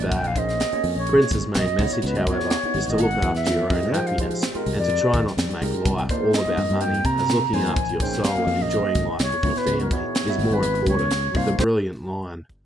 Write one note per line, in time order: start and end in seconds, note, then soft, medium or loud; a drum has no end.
0.00 0.12 A1 medium
0.00 0.12 A#3 medium
0.00 0.12 D4 medium
0.00 0.12 D#4 medium
0.00 0.12 F4 medium
0.00 0.13 D5 medium
0.00 0.13 D#5 medium
0.00 closed hi-hat soft
0.11 0.62 A#1 loud
0.11 0.28 G5 loud
0.11 kick loud
0.11 closed hi-hat medium
0.24 0.40 F5 medium
0.24 closed hi-hat soft
0.35 0.61 A#3 medium
0.35 0.61 C#4 medium
0.35 0.61 D#4 medium
0.35 0.62 G#4 medium
0.35 0.62 C5 medium
0.35 0.97 D#5 medium
0.35 kick medium
0.35 closed hi-hat medium
0.49 snare soft
0.49 closed hi-hat soft
0.60 snare loud
0.60 closed hi-hat medium
0.72 1.40 A#3 medium
0.72 1.41 C#4 medium
0.72 1.41 D#4 medium
0.72 1.41 G#4 medium
0.72 1.41 C#5 medium
0.72 muted fretless electric bass stroke soft
0.72 closed hi-hat soft
0.84 0.94 F2 medium
0.84 open hi-hat medium
0.96 1.16 A#1 medium
0.96 1.31 C#5 medium
1.07 closed hi-hat medium
1.21 snare soft
1.31 1.42 G#1 medium
1.31 kick medium
1.31 snare soft
1.31 closed hi-hat medium
1.54 1.66 A#1 medium
1.54 1.94 D#5 loud
1.54 snare loud
1.54 closed hi-hat medium
1.67 closed hi-hat soft
1.79 1.89 C#2 loud
1.79 2.18 B3 medium
1.79 2.18 D#4 medium
1.79 2.18 E4 medium
1.79 2.18 F#4 medium
1.79 2.18 C#5 medium
1.79 kick loud
1.79 open hi-hat medium
1.91 2.04 C#5 medium
1.91 closed hi-hat soft
2.02 2.23 C#2 loud
2.02 2.19 B4 medium
2.02 closed hi-hat medium
2.15 2.28 D#5 medium
2.15 closed hi-hat soft
2.27 2.53 B3 medium
2.27 2.53 D#4 medium
2.27 2.54 E4 medium
2.27 2.54 F#4 medium
2.27 2.91 C#5 medium
2.27 2.54 D#5 medium
2.27 kick medium
2.27 closed hi-hat medium
2.40 snare soft
2.50 snare loud
2.50 closed hi-hat medium
2.63 3.32 B3 medium
2.63 3.32 D#4 medium
2.63 3.32 E4 medium
2.63 3.32 F#4 medium
2.63 3.33 B4 medium
2.63 muted fretless electric bass stroke soft
2.63 closed hi-hat soft
2.74 2.85 G#1 medium
2.74 open hi-hat medium
2.87 3.17 G#1 medium
2.87 3.02 D#5 medium
2.87 closed hi-hat soft
2.98 3.35 F#5 loud
2.98 closed hi-hat medium
3.11 closed hi-hat soft
3.22 3.62 E2 medium
3.22 kick medium
3.22 closed hi-hat medium
3.35 3.74 E5 medium
3.35 snare soft
3.35 closed hi-hat soft
3.46 snare loud
3.46 closed hi-hat medium
3.70 3.93 F2 medium
3.70 4.09 G#3 medium
3.70 4.09 D#4 medium
3.70 4.09 F4 medium
3.70 4.09 G4 medium
3.70 4.10 A#4 medium
3.70 3.94 D#5 medium
3.70 kick medium
3.70 open hi-hat medium
3.83 closed hi-hat soft
3.93 4.44 F3 loud
3.93 4.08 G5 medium
3.93 closed hi-hat medium
4.06 4.18 F5 medium
4.06 closed hi-hat soft
4.18 4.44 G#3 medium
4.18 4.44 D#4 medium
4.18 4.45 F4 medium
4.18 4.45 G4 medium
4.18 4.45 C5 medium
4.18 kick medium
4.18 closed hi-hat medium
4.31 closed hi-hat soft
4.42 snare loud
4.42 closed hi-hat medium
4.54 5.23 G#3 medium
4.54 5.23 D#4 medium
4.54 5.23 F4 medium
4.54 5.23 G4 medium
4.54 5.24 A#4 medium
4.54 muted fretless electric bass stroke soft
4.54 closed hi-hat soft
4.66 4.77 C2 medium
4.66 open hi-hat medium
4.78 4.98 F2 medium
4.78 5.22 D5 medium
4.90 closed hi-hat medium
5.13 5.24 D#2 medium
5.13 kick medium
5.13 closed hi-hat medium
5.27 snare soft
5.37 5.48 F2 medium
5.37 snare loud
5.37 closed hi-hat medium
5.51 closed hi-hat soft
5.61 5.72 C2 medium
5.61 5.85 G#3 medium
5.61 5.85 D#4 medium
5.61 5.86 F4 medium
5.61 5.86 G4 medium
5.61 5.86 A#4 medium
5.61 open hi-hat medium
5.75 closed hi-hat soft
5.85 6.05 C2 medium
5.85 kick loud
5.85 closed hi-hat medium
5.98 closed hi-hat soft
6.09 6.35 A#3 medium
6.09 6.35 D4 medium
6.09 6.36 D#4 medium
6.09 6.36 F4 medium
6.09 6.36 C5 medium
6.09 kick medium
6.09 closed hi-hat medium
6.33 6.82 D#5 medium
6.33 snare loud
6.33 closed hi-hat medium
6.46 7.14 A#3 medium
6.46 7.14 C4 medium
6.46 7.15 D#4 medium
6.46 7.15 F4 medium
6.46 7.15 D#5 medium
6.46 muted fretless electric bass stroke soft
6.46 closed hi-hat soft
6.57 6.68 G2 medium
6.57 open hi-hat medium
6.70 6.99 G2 medium
6.70 closed hi-hat soft
6.81 7.07 G5 loud
6.81 closed hi-hat medium
6.94 closed hi-hat soft
7.05 7.45 C3 medium
7.05 7.55 A#5 loud
7.05 kick medium
7.05 closed hi-hat medium
7.18 snare soft
7.18 closed hi-hat soft
7.29 snare loud
7.29 closed hi-hat medium
7.53 7.76 F2 medium
7.53 7.77 A#3 medium
7.53 7.77 D4 medium
7.53 7.77 D#4 medium
7.53 7.77 F4 medium
7.53 7.77 C5 medium
7.53 8.04 G#5 medium
7.53 open hi-hat medium
7.66 closed hi-hat soft
7.76 8.27 A#1 loud
7.76 kick loud
7.76 closed hi-hat medium
7.89 closed hi-hat soft
8.00 8.26 A#3 medium
8.00 8.26 C#4 medium
8.00 8.27 D#4 medium
8.00 8.27 G#4 medium
8.00 8.27 C5 medium
8.00 8.24 G5 medium
8.00 kick medium
8.00 closed hi-hat medium
8.13 snare soft
8.13 closed hi-hat soft
8.24 8.63 F5 medium
8.24 snare loud
8.24 closed hi-hat medium
8.36 9.05 A#3 medium
8.36 9.05 C#4 medium
8.36 9.06 D#4 medium
8.36 9.06 G#4 medium
8.36 9.06 D#5 medium
8.36 muted fretless electric bass stroke soft
8.36 closed hi-hat soft
8.47 8.58 F2 medium
8.47 open hi-hat medium
8.61 8.81 A#1 medium
8.61 9.09 D#5 medium
8.71 closed hi-hat medium
8.95 9.06 G#1 medium
8.95 kick medium
8.95 snare soft
8.95 closed hi-hat medium
9.19 9.30 C2 medium
9.19 9.59 C#5 loud
9.19 snare loud
9.19 closed hi-hat medium
9.32 closed hi-hat soft
9.43 9.54 C#2 medium
9.43 9.82 B3 medium
9.43 9.82 D#4 medium
9.43 9.83 E4 medium
9.43 9.83 F#4 medium
9.43 9.83 C#5 medium
9.43 kick medium
9.43 open hi-hat medium
9.56 9.81 B4 medium
9.56 snare soft
9.56 closed hi-hat soft
9.67 9.88 C#2 medium
9.67 closed hi-hat medium
9.80 9.95 A#4 medium
9.80 closed hi-hat soft
9.91 10.17 B3 medium
9.91 10.18 D#4 medium
9.91 10.18 E4 medium
9.91 10.18 F#4 medium
9.91 10.18 G#4 medium
9.91 10.55 C#5 medium
9.91 kick medium
9.91 closed hi-hat medium
10.15 snare loud
10.15 closed hi-hat medium
10.28 10.97 B3 medium
10.28 10.97 E4 medium
10.28 10.98 F#4 medium
10.28 10.97 D#5 medium
10.28 10.98 E5 medium
10.28 muted fretless electric bass stroke soft
10.28 closed hi-hat soft
10.38 10.49 G#1 medium
10.38 open hi-hat medium
10.51 10.81 G#1 loud
10.51 10.88 B4 medium
10.51 closed hi-hat soft
10.63 closed hi-hat medium
10.75 closed hi-hat soft
10.86 11.27 C#2 medium
10.86 11.38 C#5 medium
10.86 kick medium
10.86 closed hi-hat medium
10.99 closed hi-hat soft
11.11 snare loud
11.11 closed hi-hat medium
11.34 11.58 C2 medium
11.34 11.59 A#3 medium
11.34 11.59 D4 medium
11.34 11.57 D#4 medium
11.34 11.60 F4 medium
11.34 11.60 C5 medium
11.34 11.59 F5 medium
11.34 kick medium
11.34 open hi-hat medium
11.47 closed hi-hat soft
11.59 11.64 C2 loud
11.59 11.64 C4 loud
11.59 11.64 D#4 medium
11.59 11.64 G4 medium
11.59 11.64 C5 medium
11.59 kick medium
11.59 snare medium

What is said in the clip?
bad. Prince's main message, however, is to look after your own happiness and to try not to make life all about money, as looking after your soul and enjoying life with your family is more important, with the brilliant line